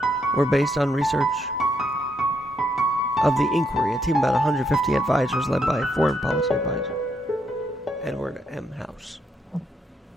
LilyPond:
\new Staff \with { instrumentName = "Grand piano" } { \time 4/4 \key cis \minor \tempo 4 = 153 b''8 cis'''4 b''4 a''8 b''8 r8 | cis'''8 dis'''4 cis'''4 b''8 cis'''4 | a''8 b''4 a''4 gis''8 a''8 r8 | b''8 cis'''4 dis'''8. e'''8 fis'''4~ fis'''16 |
b'8 cis''4 b'4 a'8 b'8 r8 | cis''8 dis''4 cis''4 b'8 cis''4 | }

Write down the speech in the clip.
were based on research of the inquiry, a team about 150 advisors led by foreign policy advisor Edward M. House.